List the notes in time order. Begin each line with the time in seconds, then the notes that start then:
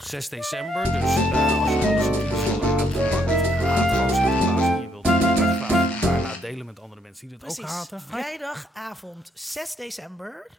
0.37 D5
0.53 E5
0.68 F5
0.85 F1, high bongo, high conga, long guiro, maracas
1.01 C4 E4 G4 A4 G5, high conga, maracas
1.16 A5, high bongo, high conga, short guiro, maracas
1.31 D2 C4 E4 G4 A4 A5, short guiro, maracas
1.48 high bongo, high conga, long guiro, maracas
1.64 C4 D#4 F#4 A4 F#5, high conga, maracas
1.82 G1 D#5, high bongo, low bongo, high conga, short guiro, maracas
1.96 C4 D#4 F#4 A4, short guiro, maracas
2.01 D5
2.13 high bongo, high conga, long guiro, maracas
2.30 A#3 D4 F4 A4, high bongo, high conga, maracas
2.46 high bongo, high conga, short guiro, maracas
2.61 F#1 A#3 D4 F4 A4, high bongo, high conga, short guiro, maracas
2.79 high bongo, high conga, long guiro, maracas
2.93 F#1 A#3 D#4 E4 G#4 C#5, high conga, maracas
3.11 F1, high bongo, low bongo, high conga, short guiro, maracas
3.27 A#3 D#4 E4 A#4 E5, high bongo, high conga, short guiro, maracas
3.44 high bongo, high conga, long guiro, maracas
3.59 A3 C4 E4 G4 F5, high conga, maracas
3.76 high bongo, high conga, short guiro, maracas
3.90 C2 A3 C4 E4 G4, short guiro, maracas
4.09 G5, high bongo, high conga, long guiro, maracas
4.22 A3 C4 E4 G4, high conga, maracas
4.28 A5
4.40 F2, high bongo, low bongo, high conga, short guiro, maracas
4.55 A3 C4 E4 A4, short guiro, maracas
4.59 G5
5.05 F2 C4 E4 F4 F5, low bongo, high conga, long guiro, maracas
5.20 F2 C4 E4 F4 F5, low bongo, high conga, long guiro, maracas
5.36 F2 C4 E4 F4 F5, low bongo, high conga, long guiro, maracas
5.69 F2 C4 E4 F4 F5, low bongo, high conga, long guiro, maracas
6.02 F1 A3 C4 E4 G4 F5, low bongo, low conga, long guiro, maracas